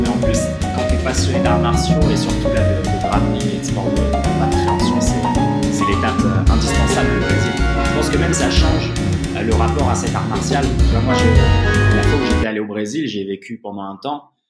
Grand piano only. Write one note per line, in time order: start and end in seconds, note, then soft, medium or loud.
0.00 0.11 A#3 medium
0.00 0.11 B3 soft
0.00 0.11 F#4 medium
0.23 0.33 C#5 medium
0.36 0.61 D#5 medium
0.64 0.78 F#5 medium
0.79 1.04 D#5 medium
1.33 1.97 F#3 medium
1.33 1.98 C#4 soft
1.33 1.98 F4 medium
1.33 1.45 C#5 medium
1.46 1.72 D#5 medium
1.74 1.90 F#5 medium
1.90 2.16 D#5 medium
2.01 2.43 A3 soft
2.01 2.44 C#4 soft
2.01 2.44 D#4 medium
2.45 2.56 C#5 medium
2.60 2.84 D#5 medium
2.87 3.02 F#5 medium
3.04 3.29 F5 medium
3.15 3.34 G#3 medium
3.15 3.34 C#4 soft
3.15 3.34 D4 medium
3.85 3.96 G#3 soft
3.85 3.96 C#4 soft
3.85 3.96 D4 medium
3.85 3.97 C#5 medium
3.98 4.13 D5 medium
4.14 4.24 F5 medium
4.24 4.77 F#3 soft
4.24 4.77 C#4 soft
4.24 4.78 F4 medium
4.24 4.41 F#5 medium
4.41 4.52 G5 medium
4.54 4.69 G#5 medium
4.68 4.79 A#5 medium
4.80 5.33 F#3 medium
4.80 5.33 A#3 soft
4.80 5.33 B3 medium
4.80 4.97 B5 medium
4.96 5.07 D#5 medium
5.09 5.24 F#5 medium
5.25 5.35 A#5 loud
5.35 5.77 D3 soft
5.35 5.78 G#3 medium
5.35 5.78 C#4 medium
5.35 5.78 G#5 medium
5.81 5.91 C#6 loud
5.93 6.39 D6 medium